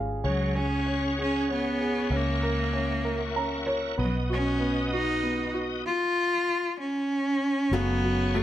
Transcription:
0.00 0.21 G#1 medium
0.00 0.24 C#4 medium
0.00 0.26 G#4 soft
0.00 0.23 F5 medium
0.00 0.26 G#5 medium
0.24 2.07 C#2 medium
0.24 0.57 F#3 medium
0.24 0.85 C#4 medium
0.24 2.10 G#4 medium
0.24 2.10 C#5 medium
0.24 5.82 F#5 soft
0.24 3.95 C#6 medium
0.55 1.18 C#4 medium
0.55 1.17 G#4 soft
0.86 1.48 C#4 soft
1.19 1.49 C#4 medium
1.19 1.80 G#4 medium
1.49 2.10 C#4 soft
1.53 2.18 B3 medium
1.81 2.11 G#4 soft
2.10 3.94 C#2 medium
2.10 2.72 C#4 medium
2.10 3.96 A#4 medium
2.10 3.96 E5 medium
2.17 3.70 A#3 medium
2.43 3.03 A#4 medium
2.73 3.34 C#4 soft
3.04 3.64 A#4 medium
3.36 3.97 C#4 soft
3.36 3.65 A#5 medium
3.66 3.97 A#4 soft
3.66 3.96 C#5 medium
3.98 5.82 B1 medium
3.98 4.58 B3 medium
3.98 5.84 B4 medium
3.98 5.84 D#5 medium
3.98 5.84 D#6 medium
4.03 4.16 F#3 medium
4.30 4.90 C#4 medium
4.30 4.91 F#4 soft
4.60 5.22 B3 soft
4.93 5.51 D#4 medium
4.93 5.52 F#4 medium
5.23 5.84 B3 soft
5.53 5.84 F#4 medium
5.86 6.76 F4 loud
6.80 7.75 C#4 loud
7.71 8.43 F#1 loud
7.71 8.35 F#2 medium
7.71 8.35 C#3 medium
7.71 8.02 F#3 medium
7.71 8.33 F#3 medium
7.71 8.34 A3 medium
7.71 8.36 B3 loud
7.71 8.36 C#4 medium
7.71 8.36 G#4 medium
7.71 8.43 F#5 medium
7.71 8.43 G#5 medium
7.71 8.43 C#6 medium
8.04 8.33 F#3 medium
8.34 8.43 F#3 medium
8.34 8.43 A3 medium
8.34 8.43 C#4 medium
8.34 8.43 G#4 medium

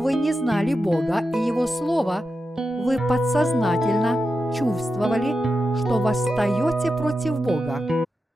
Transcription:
0.00 0.51 E3 medium
0.00 0.13 B3 soft
0.00 0.92 E4 soft
0.00 1.33 G#4 medium
0.13 0.48 D#4 soft
0.52 2.94 E3 medium
0.93 2.94 E4 soft
1.34 4.84 B4 soft
2.58 5.04 B3 soft
2.98 5.40 B2 soft
2.98 3.63 B4 medium
3.41 3.80 E4 soft
3.61 4.26 A4 medium
3.82 5.41 E4 soft
4.24 4.64 G#4 medium
4.65 5.07 F#4 medium
5.04 7.48 B3 soft
5.04 5.88 G#4 medium
5.44 7.84 B2 medium
5.85 7.84 F#4 soft
5.85 6.32 B4 medium
6.27 8.05 B4 medium
6.27 7.50 D#5 medium
7.49 8.05 B3 soft
7.89 8.05 E3 medium
7.89 8.05 B4 medium

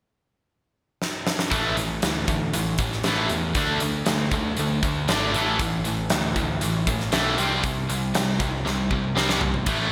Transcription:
1.02 snare medium
1.27 snare medium
1.39 snare medium
1.51 2.00 A1 medium
1.51 1.75 A2 medium
1.51 1.75 E3 loud
1.51 1.75 A3 loud
1.51 kick loud
1.51 closed hi-hat medium
1.77 2.00 A2 medium
1.77 2.00 E3 medium
1.77 closed hi-hat medium
2.02 2.27 D2 medium
2.02 2.25 A2 medium
2.02 2.25 E3 medium
2.02 snare loud
2.02 closed hi-hat medium
2.28 2.52 D2 medium
2.28 2.51 A2 medium
2.28 2.51 E3 medium
2.28 kick medium
2.28 closed hi-hat medium
2.53 2.78 A1 medium
2.53 2.76 A2 medium
2.53 2.77 E3 medium
2.53 closed hi-hat medium
2.78 3.03 A1 medium
2.78 3.02 A2 medium
2.78 3.02 E3 medium
2.78 kick medium
2.78 closed hi-hat medium
2.92 snare soft
3.04 3.29 A1 medium
3.04 3.28 A2 medium
3.04 3.29 E3 loud
3.04 3.29 A3 medium
3.04 snare loud
3.04 closed hi-hat medium
3.29 3.54 E2 medium
3.29 3.53 A2 medium
3.29 3.54 E3 medium
3.29 closed hi-hat medium
3.55 3.80 D2 medium
3.55 3.80 D3 medium
3.55 3.80 A3 loud
3.55 3.80 D4 loud
3.55 kick loud
3.55 closed hi-hat medium
3.80 4.06 D2 medium
3.80 4.04 D3 medium
3.80 4.04 A3 medium
3.80 closed hi-hat medium
4.06 4.31 D2 medium
4.06 4.30 D3 medium
4.06 4.30 A3 medium
4.06 snare loud
4.06 closed hi-hat medium
4.31 4.56 D2 medium
4.31 4.56 D3 medium
4.31 4.56 A3 medium
4.31 kick medium
4.31 closed hi-hat medium
4.57 4.82 D2 medium
4.57 4.81 D3 medium
4.57 4.81 A3 medium
4.57 closed hi-hat medium
4.83 5.07 D2 medium
4.83 5.06 D3 medium
4.83 5.06 A3 medium
4.83 kick medium
4.83 closed hi-hat medium
5.08 5.33 G#1 medium
5.08 5.33 D3 medium
5.08 5.33 A3 medium
5.08 5.34 D4 loud
5.08 snare loud
5.08 closed hi-hat medium
5.34 5.58 A1 medium
5.34 5.59 A2 medium
5.34 5.59 E3 medium
5.34 5.60 A3 loud
5.34 closed hi-hat medium
5.60 6.09 A1 medium
5.60 5.84 A2 medium
5.60 5.84 E3 medium
5.60 kick loud
5.60 closed hi-hat medium
5.85 6.09 A2 medium
5.85 6.09 E3 medium
5.85 closed hi-hat medium
6.10 6.36 D2 loud
6.10 6.34 A2 medium
6.10 6.34 E3 medium
6.10 snare loud
6.10 closed hi-hat medium
6.36 6.61 D2 medium
6.36 6.59 A2 medium
6.36 6.60 E3 medium
6.36 kick medium
6.36 closed hi-hat medium
6.61 6.87 A1 medium
6.61 6.85 A2 medium
6.61 6.85 E3 medium
6.61 closed hi-hat medium
6.87 7.12 A1 medium
6.87 7.10 A2 medium
6.87 7.10 E3 medium
6.87 kick medium
6.87 closed hi-hat medium
7.00 snare soft
7.12 7.37 B1 loud
7.12 7.37 A2 medium
7.12 7.37 E3 loud
7.12 7.37 A3 medium
7.12 snare loud
7.12 closed hi-hat medium
7.38 7.63 C2 medium
7.38 7.62 C3 medium
7.38 7.63 G3 loud
7.38 7.63 C4 medium
7.38 closed hi-hat medium
7.63 7.88 C2 loud
7.63 7.87 C3 medium
7.63 7.87 G3 medium
7.63 kick medium
7.63 closed hi-hat medium
7.89 8.14 C2 medium
7.89 8.12 C3 medium
7.89 8.13 G3 medium
7.89 closed hi-hat medium
8.15 8.39 C2 medium
8.15 8.38 C3 medium
8.15 8.38 G3 medium
8.15 snare loud
8.15 closed hi-hat medium
8.40 8.65 C2 medium
8.40 8.63 C3 medium
8.40 8.64 G3 medium
8.40 kick medium
8.40 closed hi-hat medium
8.65 8.91 C2 medium
8.65 8.88 C3 medium
8.65 8.89 G3 medium
8.65 snare medium
8.91 9.16 C2 medium
8.91 9.14 C3 medium
8.91 9.14 G3 medium
8.91 kick medium
9.16 9.41 C2 medium
9.16 9.40 C3 medium
9.16 9.41 G3 medium
9.16 9.41 C4 loud
9.16 snare medium
9.29 snare medium
9.41 9.67 C2 medium
9.41 9.65 C3 medium
9.41 9.65 G3 medium
9.41 floor tom loud
9.54 floor tom medium
9.66 9.91 A1 medium
9.66 9.91 A2 medium
9.66 9.91 E3 medium
9.66 9.91 A3 medium
9.66 kick loud
9.66 closed hi-hat medium
9.66 crash medium

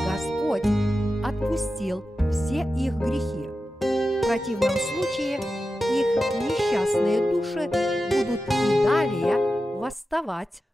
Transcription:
0.00 0.10 D#2 medium
0.00 0.49 A#3 soft
0.00 0.49 D#4 soft
0.00 0.49 G4 soft
0.00 0.64 A#4 medium
0.63 1.64 G#1 medium
0.63 1.39 G#3 medium
0.63 2.95 G#4 medium
1.40 2.03 D#4 soft
1.40 2.03 G#4 soft
1.40 2.04 C5 soft
2.18 3.24 D#2 medium
2.18 2.96 D#3 medium
3.00 3.65 D#4 soft
3.00 3.65 G#4 soft
3.00 3.66 C5 soft
3.81 4.57 C4 medium
3.81 4.22 G4 medium
4.23 4.33 A#4 medium
4.61 5.23 G4 soft
4.61 5.23 C5 soft
4.61 4.68 C5 medium
4.61 5.23 D#5 soft
4.69 4.75 C#5 medium
4.76 5.00 C5 medium
5.02 5.37 C5 medium
5.38 6.14 G3 medium
5.38 5.76 C5 medium
5.81 6.18 A#4 medium
6.16 6.78 C5 soft
6.16 6.79 D#5 medium
6.16 6.78 G5 soft
6.21 6.29 C5 medium
6.31 6.38 A#4 medium
6.40 6.48 G#4 medium
6.50 6.57 A#4 medium
6.59 7.30 G#4 medium
6.94 7.68 F3 medium
7.71 8.32 G#3 soft
7.71 8.32 F4 soft
7.71 8.11 F4 medium
7.71 8.32 C5 soft
8.11 8.21 G4 medium
8.48 9.20 C3 medium
8.48 9.57 G#4 loud
9.22 9.82 F4 soft
9.22 9.83 G#4 soft
9.22 9.83 C5 medium

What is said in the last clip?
Господь отпустил все их грехи. В противном случае их несчастные души– будут и далее восставать